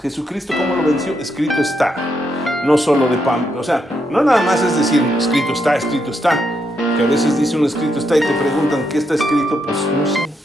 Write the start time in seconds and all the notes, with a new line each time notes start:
0.51 F2 C3 F3 E5
1.01 F2 C3
1.48 F2 C3 G5
1.97 F2 C3 F3
2.45 F2 C3 F5
2.94 F2 C3 F3
3.42 F2 C3
3.90 F2 C3
4.37 A#2 F3 A#3 A5
4.87 A#2 F3 A#3
5.34 A#2 F3 C6
5.82 A#2 F3
6.31 A#2 F3 A#5
6.78 A#2 F3 A#3
7.27 A#2 F3
7.76 A#2 F3
8.22 G2 D3 G3 A#5
8.71 G2 D3
9.20 G2 D3 D6
9.68 G2 D3 G3
10.16 G2 D3 C6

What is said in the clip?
Jesucristo, ¿cómo lo venció? Escrito está. No solo de pan. O sea, no nada más es decir, escrito está, escrito está. Que a veces dice un escrito está y te preguntan qué está escrito, pues no sé,